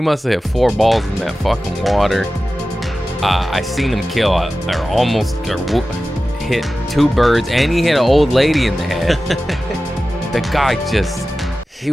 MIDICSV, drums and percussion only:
0, 0, Header, 1, 2, 480
1, 0, Start_track
1, 0, Key_signature, -1, "major"
1, 0, Tempo, 476190
1, 455, Time_signature, 4, 2, 24, 8
1, 11727, End_track
2, 0, Start_track
2, 0, Title_t, "Drums"
2, 452, Note_on_c, 9, 42, 60
2, 454, Note_on_c, 9, 36, 117
2, 553, Note_off_c, 9, 42, 0
2, 555, Note_off_c, 9, 36, 0
2, 563, Note_on_c, 9, 42, 41
2, 664, Note_off_c, 9, 42, 0
2, 693, Note_on_c, 9, 42, 92
2, 794, Note_off_c, 9, 42, 0
2, 814, Note_on_c, 9, 42, 58
2, 915, Note_off_c, 9, 42, 0
2, 931, Note_on_c, 9, 39, 106
2, 934, Note_on_c, 9, 36, 100
2, 938, Note_on_c, 9, 42, 69
2, 1032, Note_off_c, 9, 39, 0
2, 1035, Note_off_c, 9, 36, 0
2, 1039, Note_off_c, 9, 42, 0
2, 1051, Note_on_c, 9, 42, 45
2, 1151, Note_off_c, 9, 42, 0
2, 1176, Note_on_c, 9, 42, 98
2, 1276, Note_off_c, 9, 42, 0
2, 1298, Note_on_c, 9, 42, 61
2, 1399, Note_off_c, 9, 42, 0
2, 1414, Note_on_c, 9, 36, 111
2, 1414, Note_on_c, 9, 42, 64
2, 1514, Note_off_c, 9, 42, 0
2, 1515, Note_off_c, 9, 36, 0
2, 1540, Note_on_c, 9, 42, 45
2, 1641, Note_off_c, 9, 42, 0
2, 1656, Note_on_c, 9, 42, 100
2, 1756, Note_off_c, 9, 42, 0
2, 1765, Note_on_c, 9, 42, 65
2, 1866, Note_off_c, 9, 42, 0
2, 1883, Note_on_c, 9, 39, 107
2, 1894, Note_on_c, 9, 36, 100
2, 1898, Note_on_c, 9, 42, 68
2, 1984, Note_off_c, 9, 39, 0
2, 1995, Note_off_c, 9, 36, 0
2, 1999, Note_off_c, 9, 42, 0
2, 2016, Note_on_c, 9, 42, 43
2, 2117, Note_off_c, 9, 42, 0
2, 2132, Note_on_c, 9, 42, 105
2, 2233, Note_off_c, 9, 42, 0
2, 2254, Note_on_c, 9, 42, 72
2, 2355, Note_off_c, 9, 42, 0
2, 2372, Note_on_c, 9, 42, 62
2, 2375, Note_on_c, 9, 36, 124
2, 2473, Note_off_c, 9, 42, 0
2, 2475, Note_off_c, 9, 36, 0
2, 2499, Note_on_c, 9, 42, 44
2, 2599, Note_off_c, 9, 42, 0
2, 2613, Note_on_c, 9, 42, 94
2, 2714, Note_off_c, 9, 42, 0
2, 2725, Note_on_c, 9, 42, 61
2, 2826, Note_off_c, 9, 42, 0
2, 2854, Note_on_c, 9, 36, 98
2, 2856, Note_on_c, 9, 39, 127
2, 2859, Note_on_c, 9, 42, 69
2, 2955, Note_off_c, 9, 36, 0
2, 2956, Note_off_c, 9, 39, 0
2, 2960, Note_off_c, 9, 42, 0
2, 2972, Note_on_c, 9, 42, 46
2, 3072, Note_off_c, 9, 42, 0
2, 3095, Note_on_c, 9, 42, 97
2, 3196, Note_off_c, 9, 42, 0
2, 3213, Note_on_c, 9, 42, 66
2, 3314, Note_off_c, 9, 42, 0
2, 3334, Note_on_c, 9, 36, 121
2, 3336, Note_on_c, 9, 42, 60
2, 3434, Note_off_c, 9, 36, 0
2, 3437, Note_off_c, 9, 42, 0
2, 3450, Note_on_c, 9, 42, 41
2, 3453, Note_on_c, 9, 39, 32
2, 3551, Note_off_c, 9, 42, 0
2, 3554, Note_off_c, 9, 39, 0
2, 3570, Note_on_c, 9, 42, 92
2, 3671, Note_off_c, 9, 42, 0
2, 3694, Note_on_c, 9, 42, 66
2, 3795, Note_off_c, 9, 42, 0
2, 3811, Note_on_c, 9, 42, 61
2, 3813, Note_on_c, 9, 36, 108
2, 3814, Note_on_c, 9, 39, 117
2, 3912, Note_off_c, 9, 42, 0
2, 3914, Note_off_c, 9, 36, 0
2, 3914, Note_off_c, 9, 39, 0
2, 3930, Note_on_c, 9, 42, 44
2, 4031, Note_off_c, 9, 42, 0
2, 4054, Note_on_c, 9, 42, 94
2, 4154, Note_off_c, 9, 42, 0
2, 4176, Note_on_c, 9, 42, 63
2, 4277, Note_off_c, 9, 42, 0
2, 4288, Note_on_c, 9, 42, 58
2, 4293, Note_on_c, 9, 36, 121
2, 4388, Note_off_c, 9, 42, 0
2, 4394, Note_off_c, 9, 36, 0
2, 4410, Note_on_c, 9, 42, 38
2, 4511, Note_off_c, 9, 42, 0
2, 4541, Note_on_c, 9, 42, 86
2, 4642, Note_off_c, 9, 42, 0
2, 4651, Note_on_c, 9, 42, 60
2, 4752, Note_off_c, 9, 42, 0
2, 4772, Note_on_c, 9, 39, 122
2, 4773, Note_on_c, 9, 42, 69
2, 4774, Note_on_c, 9, 36, 101
2, 4873, Note_off_c, 9, 39, 0
2, 4874, Note_off_c, 9, 36, 0
2, 4874, Note_off_c, 9, 42, 0
2, 4888, Note_on_c, 9, 42, 40
2, 4988, Note_off_c, 9, 42, 0
2, 5014, Note_on_c, 9, 42, 96
2, 5115, Note_off_c, 9, 42, 0
2, 5126, Note_on_c, 9, 42, 57
2, 5227, Note_off_c, 9, 42, 0
2, 5250, Note_on_c, 9, 42, 67
2, 5254, Note_on_c, 9, 36, 121
2, 5350, Note_off_c, 9, 42, 0
2, 5355, Note_off_c, 9, 36, 0
2, 5371, Note_on_c, 9, 42, 45
2, 5472, Note_off_c, 9, 42, 0
2, 5489, Note_on_c, 9, 42, 82
2, 5590, Note_off_c, 9, 42, 0
2, 5617, Note_on_c, 9, 42, 63
2, 5717, Note_off_c, 9, 42, 0
2, 5728, Note_on_c, 9, 42, 61
2, 5732, Note_on_c, 9, 39, 108
2, 5734, Note_on_c, 9, 36, 110
2, 5828, Note_off_c, 9, 42, 0
2, 5833, Note_off_c, 9, 39, 0
2, 5835, Note_off_c, 9, 36, 0
2, 5848, Note_on_c, 9, 42, 39
2, 5949, Note_off_c, 9, 42, 0
2, 5970, Note_on_c, 9, 42, 90
2, 6071, Note_off_c, 9, 42, 0
2, 6090, Note_on_c, 9, 42, 60
2, 6191, Note_off_c, 9, 42, 0
2, 6208, Note_on_c, 9, 42, 56
2, 6214, Note_on_c, 9, 36, 127
2, 6309, Note_off_c, 9, 42, 0
2, 6315, Note_off_c, 9, 36, 0
2, 6335, Note_on_c, 9, 42, 39
2, 6436, Note_off_c, 9, 42, 0
2, 6452, Note_on_c, 9, 42, 99
2, 6553, Note_off_c, 9, 42, 0
2, 6571, Note_on_c, 9, 42, 62
2, 6672, Note_off_c, 9, 42, 0
2, 6685, Note_on_c, 9, 42, 66
2, 6686, Note_on_c, 9, 39, 116
2, 6694, Note_on_c, 9, 36, 102
2, 6786, Note_off_c, 9, 42, 0
2, 6787, Note_off_c, 9, 39, 0
2, 6795, Note_off_c, 9, 36, 0
2, 6815, Note_on_c, 9, 42, 38
2, 6916, Note_off_c, 9, 42, 0
2, 6934, Note_on_c, 9, 42, 100
2, 7035, Note_off_c, 9, 42, 0
2, 7057, Note_on_c, 9, 42, 57
2, 7158, Note_off_c, 9, 42, 0
2, 7174, Note_on_c, 9, 36, 123
2, 7176, Note_on_c, 9, 42, 59
2, 7275, Note_off_c, 9, 36, 0
2, 7277, Note_off_c, 9, 42, 0
2, 7288, Note_on_c, 9, 42, 40
2, 7299, Note_on_c, 9, 39, 37
2, 7389, Note_off_c, 9, 42, 0
2, 7399, Note_off_c, 9, 39, 0
2, 7405, Note_on_c, 9, 42, 76
2, 7506, Note_off_c, 9, 42, 0
2, 7525, Note_on_c, 9, 42, 56
2, 7626, Note_off_c, 9, 42, 0
2, 7648, Note_on_c, 9, 39, 108
2, 7649, Note_on_c, 9, 42, 59
2, 7654, Note_on_c, 9, 36, 109
2, 7749, Note_off_c, 9, 39, 0
2, 7750, Note_off_c, 9, 42, 0
2, 7755, Note_off_c, 9, 36, 0
2, 7774, Note_on_c, 9, 42, 42
2, 7875, Note_off_c, 9, 42, 0
2, 7898, Note_on_c, 9, 42, 85
2, 7998, Note_off_c, 9, 42, 0
2, 8017, Note_on_c, 9, 42, 66
2, 8118, Note_off_c, 9, 42, 0
2, 8134, Note_on_c, 9, 36, 113
2, 8134, Note_on_c, 9, 42, 56
2, 8235, Note_off_c, 9, 36, 0
2, 8235, Note_off_c, 9, 42, 0
2, 8246, Note_on_c, 9, 42, 40
2, 8347, Note_off_c, 9, 42, 0
2, 8370, Note_on_c, 9, 42, 91
2, 8471, Note_off_c, 9, 42, 0
2, 8488, Note_on_c, 9, 42, 58
2, 8589, Note_off_c, 9, 42, 0
2, 8610, Note_on_c, 9, 42, 62
2, 8614, Note_on_c, 9, 36, 102
2, 8614, Note_on_c, 9, 39, 118
2, 8711, Note_off_c, 9, 42, 0
2, 8715, Note_off_c, 9, 36, 0
2, 8715, Note_off_c, 9, 39, 0
2, 8733, Note_on_c, 9, 42, 45
2, 8834, Note_off_c, 9, 42, 0
2, 8850, Note_on_c, 9, 42, 92
2, 8951, Note_off_c, 9, 42, 0
2, 8972, Note_on_c, 9, 42, 62
2, 9073, Note_off_c, 9, 42, 0
2, 9087, Note_on_c, 9, 42, 62
2, 9094, Note_on_c, 9, 36, 120
2, 9188, Note_off_c, 9, 42, 0
2, 9195, Note_off_c, 9, 36, 0
2, 9216, Note_on_c, 9, 42, 42
2, 9317, Note_off_c, 9, 42, 0
2, 9333, Note_on_c, 9, 42, 88
2, 9434, Note_off_c, 9, 42, 0
2, 9457, Note_on_c, 9, 42, 63
2, 9558, Note_off_c, 9, 42, 0
2, 9572, Note_on_c, 9, 42, 55
2, 9574, Note_on_c, 9, 36, 104
2, 9579, Note_on_c, 9, 39, 105
2, 9673, Note_off_c, 9, 42, 0
2, 9675, Note_off_c, 9, 36, 0
2, 9679, Note_off_c, 9, 39, 0
2, 9691, Note_on_c, 9, 42, 43
2, 9792, Note_off_c, 9, 42, 0
2, 9819, Note_on_c, 9, 42, 82
2, 9920, Note_off_c, 9, 42, 0
2, 9930, Note_on_c, 9, 42, 64
2, 10031, Note_off_c, 9, 42, 0
2, 10045, Note_on_c, 9, 42, 63
2, 10054, Note_on_c, 9, 36, 115
2, 10146, Note_off_c, 9, 42, 0
2, 10155, Note_off_c, 9, 36, 0
2, 10175, Note_on_c, 9, 42, 42
2, 10276, Note_off_c, 9, 42, 0
2, 10300, Note_on_c, 9, 42, 82
2, 10401, Note_off_c, 9, 42, 0
2, 10414, Note_on_c, 9, 42, 65
2, 10515, Note_off_c, 9, 42, 0
2, 10532, Note_on_c, 9, 39, 119
2, 10532, Note_on_c, 9, 42, 63
2, 10534, Note_on_c, 9, 36, 95
2, 10633, Note_off_c, 9, 39, 0
2, 10633, Note_off_c, 9, 42, 0
2, 10635, Note_off_c, 9, 36, 0
2, 10647, Note_on_c, 9, 42, 42
2, 10748, Note_off_c, 9, 42, 0
2, 10768, Note_on_c, 9, 42, 89
2, 10869, Note_off_c, 9, 42, 0
2, 10889, Note_on_c, 9, 42, 62
2, 10990, Note_off_c, 9, 42, 0
2, 11014, Note_on_c, 9, 36, 119
2, 11014, Note_on_c, 9, 42, 68
2, 11115, Note_off_c, 9, 36, 0
2, 11115, Note_off_c, 9, 42, 0
2, 11126, Note_on_c, 9, 39, 31
2, 11127, Note_on_c, 9, 42, 44
2, 11227, Note_off_c, 9, 39, 0
2, 11228, Note_off_c, 9, 42, 0
2, 11257, Note_on_c, 9, 42, 84
2, 11358, Note_off_c, 9, 42, 0
2, 11369, Note_on_c, 9, 42, 61
2, 11470, Note_off_c, 9, 42, 0
2, 11487, Note_on_c, 9, 42, 69
2, 11490, Note_on_c, 9, 39, 112
2, 11494, Note_on_c, 9, 36, 103
2, 11587, Note_off_c, 9, 42, 0
2, 11591, Note_off_c, 9, 39, 0
2, 11595, Note_off_c, 9, 36, 0
2, 11612, Note_on_c, 9, 42, 48
2, 11713, Note_off_c, 9, 42, 0
2, 11727, End_track
0, 0, End_of_file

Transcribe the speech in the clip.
must have hit four balls in that fucking water. Uh, I seen him kill a, or almost or hit two birds, and he hit an old lady in the head. the guy just he